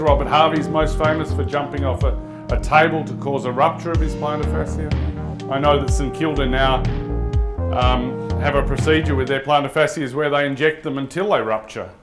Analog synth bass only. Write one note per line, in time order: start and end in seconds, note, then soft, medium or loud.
0.55 0.74 F2 loud
0.80 0.98 F1 loud
1.04 1.23 F2 loud
1.29 1.47 F2 medium
1.77 1.95 F2 medium
2.49 2.68 F1 medium
4.43 4.61 D#2 loud
4.68 4.85 D#1 loud
4.91 5.10 D#2 loud
5.16 5.34 D#2 loud
5.64 5.82 D#2 medium
6.36 6.99 D#1 loud
7.09 7.27 A#1 medium
7.58 7.75 F2 medium
8.30 8.48 F2 loud
8.55 8.72 F1 loud
8.78 8.97 F2 loud
9.03 9.21 F2 loud